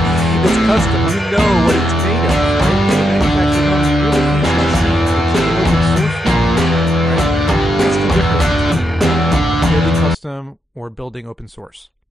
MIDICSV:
0, 0, Header, 1, 6, 480
1, 0, Start_track
1, 0, Key_signature, 1, "minor"
1, 0, Tempo, 609756
1, 1814, Time_signature, 4, 2, 24, 8
1, 7988, End_track
2, 0, Start_track
2, 0, Title_t, "Distorted electric guitar"
2, 0, Program_c, 0, 30
2, 0, Note_on_c, 0, 40, 99
2, 0, Note_on_c, 0, 52, 94
2, 368, Note_off_c, 0, 40, 0
2, 370, Note_off_c, 0, 52, 0
2, 373, Note_on_c, 0, 45, 93
2, 376, Note_on_c, 0, 57, 109
2, 596, Note_on_c, 0, 40, 91
2, 605, Note_on_c, 0, 52, 96
2, 607, Note_off_c, 0, 45, 0
2, 608, Note_off_c, 0, 57, 0
2, 838, Note_off_c, 0, 40, 0
2, 843, Note_off_c, 0, 52, 0
2, 1083, Note_on_c, 0, 46, 110
2, 1090, Note_on_c, 0, 58, 115
2, 1321, Note_off_c, 0, 46, 0
2, 1325, Note_off_c, 0, 58, 0
2, 1332, Note_on_c, 0, 40, 91
2, 1337, Note_on_c, 0, 52, 100
2, 1802, Note_on_c, 0, 50, 88
2, 1805, Note_off_c, 0, 40, 0
2, 1808, Note_off_c, 0, 52, 0
2, 1814, Note_on_c, 0, 62, 100
2, 2040, Note_off_c, 0, 50, 0
2, 2046, Note_off_c, 0, 62, 0
2, 2048, Note_on_c, 0, 43, 87
2, 2054, Note_on_c, 0, 55, 95
2, 2523, Note_off_c, 0, 43, 0
2, 2526, Note_off_c, 0, 55, 0
2, 2537, Note_on_c, 0, 50, 103
2, 2540, Note_on_c, 0, 62, 102
2, 3488, Note_off_c, 0, 50, 0
2, 3489, Note_off_c, 0, 62, 0
2, 3495, Note_on_c, 0, 40, 87
2, 3501, Note_on_c, 0, 52, 107
2, 3715, Note_off_c, 0, 40, 0
2, 3723, Note_off_c, 0, 52, 0
2, 3725, Note_on_c, 0, 40, 89
2, 3732, Note_on_c, 0, 52, 97
2, 4201, Note_on_c, 0, 45, 96
2, 4202, Note_off_c, 0, 40, 0
2, 4205, Note_off_c, 0, 52, 0
2, 4210, Note_on_c, 0, 57, 93
2, 4438, Note_on_c, 0, 40, 91
2, 4440, Note_off_c, 0, 45, 0
2, 4444, Note_off_c, 0, 57, 0
2, 4454, Note_on_c, 0, 52, 98
2, 4678, Note_off_c, 0, 40, 0
2, 4686, Note_off_c, 0, 52, 0
2, 4925, Note_on_c, 0, 46, 96
2, 4931, Note_on_c, 0, 58, 119
2, 5162, Note_off_c, 0, 46, 0
2, 5164, Note_on_c, 0, 40, 93
2, 5165, Note_off_c, 0, 58, 0
2, 5174, Note_on_c, 0, 52, 118
2, 5632, Note_on_c, 0, 50, 91
2, 5640, Note_on_c, 0, 62, 110
2, 5643, Note_off_c, 0, 40, 0
2, 5647, Note_off_c, 0, 52, 0
2, 5876, Note_off_c, 0, 50, 0
2, 5880, Note_off_c, 0, 62, 0
2, 5881, Note_on_c, 0, 43, 91
2, 5887, Note_on_c, 0, 55, 104
2, 6362, Note_off_c, 0, 43, 0
2, 6365, Note_off_c, 0, 55, 0
2, 6372, Note_on_c, 0, 40, 87
2, 6377, Note_on_c, 0, 52, 92
2, 6605, Note_on_c, 0, 50, 98
2, 6607, Note_off_c, 0, 40, 0
2, 6610, Note_off_c, 0, 52, 0
2, 6614, Note_on_c, 0, 62, 105
2, 6844, Note_off_c, 0, 50, 0
2, 6848, Note_off_c, 0, 62, 0
2, 6857, Note_on_c, 0, 40, 79
2, 7049, Note_off_c, 0, 40, 0
2, 7103, Note_on_c, 0, 40, 99
2, 7108, Note_on_c, 0, 52, 114
2, 7334, Note_off_c, 0, 40, 0
2, 7335, Note_on_c, 0, 50, 83
2, 7336, Note_off_c, 0, 52, 0
2, 7347, Note_on_c, 0, 62, 110
2, 7570, Note_off_c, 0, 50, 0
2, 7576, Note_off_c, 0, 62, 0
2, 7582, Note_on_c, 0, 40, 103
2, 7587, Note_on_c, 0, 52, 106
2, 7988, Note_off_c, 0, 40, 0
2, 7988, Note_off_c, 0, 52, 0
2, 7988, End_track
3, 0, Start_track
3, 0, Title_t, "Picked electric bass"
3, 0, Program_c, 1, 34
3, 0, Note_on_c, 1, 28, 101
3, 340, Note_off_c, 1, 28, 0
3, 378, Note_on_c, 1, 33, 98
3, 598, Note_off_c, 1, 33, 0
3, 603, Note_on_c, 1, 28, 100
3, 832, Note_off_c, 1, 28, 0
3, 1081, Note_on_c, 1, 34, 98
3, 1310, Note_off_c, 1, 34, 0
3, 1329, Note_on_c, 1, 28, 100
3, 1780, Note_off_c, 1, 28, 0
3, 1801, Note_on_c, 1, 38, 98
3, 2030, Note_off_c, 1, 38, 0
3, 2044, Note_on_c, 1, 31, 102
3, 2497, Note_off_c, 1, 31, 0
3, 2520, Note_on_c, 1, 38, 99
3, 3455, Note_off_c, 1, 38, 0
3, 3497, Note_on_c, 1, 28, 99
3, 3718, Note_off_c, 1, 28, 0
3, 3723, Note_on_c, 1, 28, 102
3, 4177, Note_off_c, 1, 28, 0
3, 4218, Note_on_c, 1, 33, 100
3, 4439, Note_off_c, 1, 33, 0
3, 4447, Note_on_c, 1, 28, 98
3, 4673, Note_off_c, 1, 28, 0
3, 4928, Note_on_c, 1, 34, 102
3, 5154, Note_off_c, 1, 34, 0
3, 5165, Note_on_c, 1, 28, 93
3, 5619, Note_off_c, 1, 28, 0
3, 5649, Note_on_c, 1, 38, 96
3, 5875, Note_off_c, 1, 38, 0
3, 5894, Note_on_c, 1, 31, 99
3, 6344, Note_off_c, 1, 31, 0
3, 6369, Note_on_c, 1, 28, 100
3, 6596, Note_off_c, 1, 28, 0
3, 6610, Note_on_c, 1, 38, 100
3, 6837, Note_off_c, 1, 38, 0
3, 6851, Note_on_c, 1, 28, 97
3, 7078, Note_off_c, 1, 28, 0
3, 7096, Note_on_c, 1, 28, 92
3, 7320, Note_off_c, 1, 28, 0
3, 7333, Note_on_c, 1, 38, 99
3, 7559, Note_off_c, 1, 38, 0
3, 7572, Note_on_c, 1, 28, 107
3, 7988, Note_off_c, 1, 28, 0
3, 7988, End_track
4, 0, Start_track
4, 0, Title_t, "Muted distorted electric guitar strokes"
4, 846, Note_on_c, 9, 29, 56
4, 925, Note_off_c, 9, 29, 0
4, 4693, Note_on_c, 9, 29, 62
4, 4772, Note_off_c, 9, 29, 0
4, 7988, End_track
5, 0, Start_track
5, 0, Title_t, "Muted picked electric bass strokes"
5, 857, Note_on_c, 9, 29, 44
5, 936, Note_off_c, 9, 29, 0
5, 4700, Note_on_c, 9, 29, 42
5, 4779, Note_off_c, 9, 29, 0
5, 7988, End_track
6, 0, Start_track
6, 0, Title_t, "Drums"
6, 137, Note_on_c, 9, 82, 84
6, 216, Note_off_c, 9, 82, 0
6, 361, Note_on_c, 9, 38, 120
6, 362, Note_on_c, 9, 49, 65
6, 373, Note_on_c, 9, 82, 108
6, 440, Note_off_c, 9, 38, 0
6, 441, Note_off_c, 9, 49, 0
6, 452, Note_off_c, 9, 82, 0
6, 609, Note_on_c, 9, 36, 102
6, 622, Note_on_c, 9, 82, 83
6, 687, Note_off_c, 9, 36, 0
6, 700, Note_off_c, 9, 82, 0
6, 848, Note_on_c, 9, 49, 66
6, 857, Note_on_c, 9, 82, 109
6, 927, Note_off_c, 9, 49, 0
6, 936, Note_off_c, 9, 82, 0
6, 1084, Note_on_c, 9, 36, 115
6, 1095, Note_on_c, 9, 82, 90
6, 1162, Note_off_c, 9, 36, 0
6, 1174, Note_off_c, 9, 82, 0
6, 1317, Note_on_c, 9, 38, 106
6, 1318, Note_on_c, 9, 49, 58
6, 1326, Note_on_c, 9, 82, 109
6, 1396, Note_off_c, 9, 38, 0
6, 1396, Note_off_c, 9, 49, 0
6, 1405, Note_off_c, 9, 82, 0
6, 1568, Note_on_c, 9, 82, 87
6, 1647, Note_off_c, 9, 82, 0
6, 1803, Note_on_c, 9, 49, 63
6, 1805, Note_on_c, 9, 36, 98
6, 1818, Note_on_c, 9, 82, 102
6, 1882, Note_off_c, 9, 49, 0
6, 1883, Note_off_c, 9, 36, 0
6, 1896, Note_off_c, 9, 82, 0
6, 2044, Note_on_c, 9, 36, 103
6, 2063, Note_on_c, 9, 82, 79
6, 2123, Note_off_c, 9, 36, 0
6, 2141, Note_off_c, 9, 82, 0
6, 2271, Note_on_c, 9, 38, 111
6, 2272, Note_on_c, 9, 49, 63
6, 2292, Note_on_c, 9, 82, 112
6, 2350, Note_off_c, 9, 38, 0
6, 2351, Note_off_c, 9, 49, 0
6, 2370, Note_off_c, 9, 82, 0
6, 2525, Note_on_c, 9, 36, 105
6, 2533, Note_on_c, 9, 82, 82
6, 2603, Note_off_c, 9, 36, 0
6, 2611, Note_off_c, 9, 82, 0
6, 2768, Note_on_c, 9, 49, 60
6, 2779, Note_on_c, 9, 82, 96
6, 2846, Note_off_c, 9, 49, 0
6, 2857, Note_off_c, 9, 82, 0
6, 3017, Note_on_c, 9, 82, 85
6, 3096, Note_off_c, 9, 82, 0
6, 3244, Note_on_c, 9, 38, 112
6, 3245, Note_on_c, 9, 49, 57
6, 3249, Note_on_c, 9, 82, 93
6, 3322, Note_off_c, 9, 38, 0
6, 3323, Note_off_c, 9, 49, 0
6, 3327, Note_off_c, 9, 82, 0
6, 3482, Note_on_c, 9, 38, 68
6, 3498, Note_on_c, 9, 82, 74
6, 3561, Note_off_c, 9, 38, 0
6, 3577, Note_off_c, 9, 82, 0
6, 3602, Note_on_c, 9, 38, 92
6, 3680, Note_off_c, 9, 38, 0
6, 3727, Note_on_c, 9, 36, 100
6, 3727, Note_on_c, 9, 49, 55
6, 3739, Note_on_c, 9, 82, 90
6, 3806, Note_off_c, 9, 36, 0
6, 3806, Note_off_c, 9, 49, 0
6, 3817, Note_off_c, 9, 82, 0
6, 3987, Note_on_c, 9, 82, 78
6, 4066, Note_off_c, 9, 82, 0
6, 4206, Note_on_c, 9, 38, 121
6, 4207, Note_on_c, 9, 49, 61
6, 4218, Note_on_c, 9, 82, 89
6, 4285, Note_off_c, 9, 38, 0
6, 4286, Note_off_c, 9, 49, 0
6, 4297, Note_off_c, 9, 82, 0
6, 4452, Note_on_c, 9, 36, 105
6, 4462, Note_on_c, 9, 82, 76
6, 4530, Note_off_c, 9, 36, 0
6, 4541, Note_off_c, 9, 82, 0
6, 4694, Note_on_c, 9, 82, 83
6, 4699, Note_on_c, 9, 49, 62
6, 4772, Note_off_c, 9, 82, 0
6, 4778, Note_off_c, 9, 49, 0
6, 4933, Note_on_c, 9, 36, 108
6, 4937, Note_on_c, 9, 82, 76
6, 5012, Note_off_c, 9, 36, 0
6, 5015, Note_off_c, 9, 82, 0
6, 5171, Note_on_c, 9, 38, 112
6, 5172, Note_on_c, 9, 49, 64
6, 5174, Note_on_c, 9, 82, 83
6, 5250, Note_off_c, 9, 38, 0
6, 5251, Note_off_c, 9, 49, 0
6, 5253, Note_off_c, 9, 82, 0
6, 5409, Note_on_c, 9, 82, 66
6, 5488, Note_off_c, 9, 82, 0
6, 5654, Note_on_c, 9, 36, 93
6, 5655, Note_on_c, 9, 49, 62
6, 5658, Note_on_c, 9, 82, 82
6, 5733, Note_off_c, 9, 36, 0
6, 5733, Note_off_c, 9, 49, 0
6, 5737, Note_off_c, 9, 82, 0
6, 5887, Note_on_c, 9, 82, 75
6, 5895, Note_on_c, 9, 36, 118
6, 5966, Note_off_c, 9, 82, 0
6, 5974, Note_off_c, 9, 36, 0
6, 6134, Note_on_c, 9, 38, 112
6, 6134, Note_on_c, 9, 49, 68
6, 6140, Note_on_c, 9, 82, 93
6, 6212, Note_off_c, 9, 38, 0
6, 6213, Note_off_c, 9, 49, 0
6, 6219, Note_off_c, 9, 82, 0
6, 6374, Note_on_c, 9, 36, 107
6, 6389, Note_on_c, 9, 82, 74
6, 6453, Note_off_c, 9, 36, 0
6, 6468, Note_off_c, 9, 82, 0
6, 6614, Note_on_c, 9, 36, 106
6, 6614, Note_on_c, 9, 49, 62
6, 6619, Note_on_c, 9, 82, 99
6, 6693, Note_off_c, 9, 36, 0
6, 6693, Note_off_c, 9, 49, 0
6, 6698, Note_off_c, 9, 82, 0
6, 6863, Note_on_c, 9, 82, 80
6, 6942, Note_off_c, 9, 82, 0
6, 7090, Note_on_c, 9, 38, 109
6, 7091, Note_on_c, 9, 49, 59
6, 7095, Note_on_c, 9, 82, 99
6, 7169, Note_off_c, 9, 38, 0
6, 7169, Note_off_c, 9, 49, 0
6, 7174, Note_off_c, 9, 82, 0
6, 7335, Note_on_c, 9, 82, 84
6, 7336, Note_on_c, 9, 36, 113
6, 7413, Note_off_c, 9, 82, 0
6, 7414, Note_off_c, 9, 36, 0
6, 7575, Note_on_c, 9, 49, 55
6, 7576, Note_on_c, 9, 36, 99
6, 7580, Note_on_c, 9, 82, 104
6, 7654, Note_off_c, 9, 36, 0
6, 7654, Note_off_c, 9, 49, 0
6, 7659, Note_off_c, 9, 82, 0
6, 7829, Note_on_c, 9, 82, 86
6, 7908, Note_off_c, 9, 82, 0
6, 7988, End_track
0, 0, End_of_file